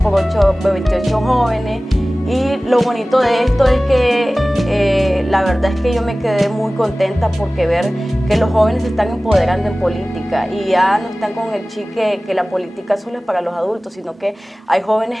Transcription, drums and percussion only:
0.17 closed hi-hat
0.42 kick
0.61 closed hi-hat
0.86 kick
1.04 snare, closed hi-hat
1.46 closed hi-hat
1.91 kick, closed hi-hat
2.35 snare, closed hi-hat
2.78 snare, closed hi-hat
3.21 closed hi-hat
3.47 kick, closed hi-hat
3.66 kick, closed hi-hat
3.95 snare
4.11 closed hi-hat
4.35 closed hi-hat
4.55 snare, closed hi-hat
4.99 closed hi-hat
5.03 snare
5.46 closed hi-hat
5.75 snare
5.92 snare, closed hi-hat
6.38 snare, closed hi-hat
6.84 closed hi-hat
7.33 closed hi-hat
7.82 closed hi-hat
8.09 closed hi-hat
8.31 snare, closed hi-hat
8.79 closed hi-hat
8.84 snare
9.32 snare, floor tom, splash

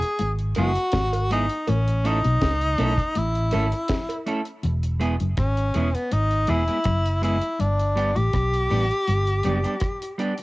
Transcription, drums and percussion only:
0.02 closed hi-hat
0.19 closed hi-hat
0.39 closed hi-hat
0.55 closed hi-hat, cowbell
0.75 closed hi-hat
0.92 kick, snare, closed hi-hat
1.13 closed hi-hat, cowbell
1.31 closed hi-hat
1.49 closed hi-hat
1.67 closed hi-hat, cowbell
1.88 closed hi-hat
2.05 closed hi-hat
2.24 closed hi-hat
2.42 kick, snare, closed hi-hat, cowbell
2.61 closed hi-hat
2.78 closed hi-hat, cowbell
2.98 kick, closed hi-hat
3.15 closed hi-hat
3.35 closed hi-hat
3.51 closed hi-hat, cowbell
3.72 closed hi-hat
3.88 kick, snare, closed hi-hat
4.09 closed hi-hat, cowbell
4.27 closed hi-hat
4.45 closed hi-hat
4.63 closed hi-hat
4.83 closed hi-hat
5.01 closed hi-hat
5.20 closed hi-hat
5.37 kick, cross-stick, closed hi-hat
5.57 closed hi-hat
5.74 closed hi-hat
5.94 closed hi-hat
6.11 closed hi-hat
6.31 closed hi-hat
6.47 closed hi-hat
6.68 closed hi-hat
6.84 kick, cross-stick, closed hi-hat
7.06 closed hi-hat
7.23 closed hi-hat
7.42 closed hi-hat
7.60 closed hi-hat
7.80 closed hi-hat
7.97 closed hi-hat
8.16 closed hi-hat
8.33 kick, cross-stick, closed hi-hat
8.54 closed hi-hat
8.70 open hi-hat
8.91 closed hi-hat
9.07 closed hi-hat
9.27 closed hi-hat
9.43 closed hi-hat
9.64 closed hi-hat
9.80 kick, cross-stick, closed hi-hat
10.02 closed hi-hat
10.19 closed hi-hat
10.38 closed hi-hat

